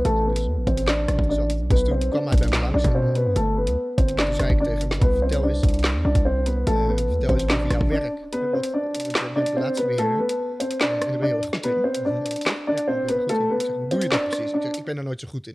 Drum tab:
HH |x-----x-----x-x-----x-------x---|x-----x-----xxxx------x-----x---|x-----x-----x-x-----x-------x---|x-----x-----xxxx------x-----x---|
CP |----------------x---------------|----------------x---------------|----------------x---------------|----------------x---------------|
SD |----------------o---r-----------|----------------o---------------|----------------o---r---------o-|----------------o---------------|
BD |------------o---------o---------|o-----------o---------o---------|------------o---------o---------|o-----------o---------o---------|

HH |x-----x-----x-x-----x-----------|x-----x-----xxxx------x-----x---|x-----x-----x-x-----x-------x---|x-----x-----xxxx------x-----x---|
CP |----------------x---------------|----------------x---------------|----------------x---------------|----------------x---------------|
SD |----------------o---r-----------|----------------o---------------|----------------o---r---------o-|----------------o---------------|
BD |------------o---------o---------|--------------------------------|--------------------------------|--------------------------------|

HH |x-----x-----x-x-----x-------x---|
CP |----------------x---------------|
SD |----------------o---r-----------|
BD |--------------------------------|